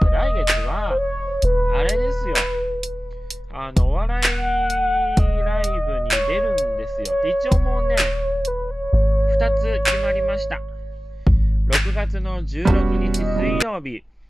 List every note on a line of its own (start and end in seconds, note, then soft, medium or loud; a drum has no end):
0.00 1.38 E1 loud
0.00 0.86 D#5 loud
0.00 kick medium
0.48 clap loud
0.90 0.99 C5 medium
0.97 1.43 C#5 medium
1.42 3.73 D#1 loud
1.42 1.87 B4 loud
1.42 closed hi-hat medium
1.89 3.27 B4 medium
1.89 closed hi-hat medium
2.36 clap loud
2.36 closed hi-hat medium
2.83 closed hi-hat medium
3.30 closed hi-hat medium
3.77 5.13 D#1 loud
3.77 kick medium
3.77 closed hi-hat medium
4.23 5.21 F#5 loud
4.23 clap loud
4.23 closed hi-hat medium
4.70 closed hi-hat medium
5.17 7.48 D#1 loud
5.17 6.12 D#5 loud
5.17 kick medium
5.17 closed hi-hat medium
5.64 closed hi-hat medium
6.11 7.02 C#5 loud
6.11 clap loud
6.11 closed hi-hat medium
6.58 closed hi-hat medium
7.05 8.49 C#5 loud
7.05 closed hi-hat medium
7.52 8.88 D#1 loud
7.52 kick medium
7.52 closed hi-hat medium
7.98 clap loud
7.98 closed hi-hat medium
8.45 8.72 B4 medium
8.45 closed hi-hat medium
8.71 11.51 C#5 loud
8.93 11.23 G#1 loud
9.87 clap loud
11.27 12.63 G#1 loud
11.27 kick medium
11.74 clap loud
12.65 13.62 E1 loud
12.65 13.62 B2 medium
12.65 13.62 C#3 medium
12.65 13.11 G3 loud
12.65 13.62 G3 medium
12.65 13.11 B3 loud
12.65 13.12 C#4 loud
12.65 13.62 E4 medium
12.65 kick loud
12.65 closed hi-hat medium
12.70 13.13 F#4 loud
13.14 13.62 D#5 loud
13.14 closed hi-hat medium
13.36 13.62 G3 medium
13.36 13.62 B3 medium
13.36 13.62 C#4 medium
13.40 13.62 F#4 medium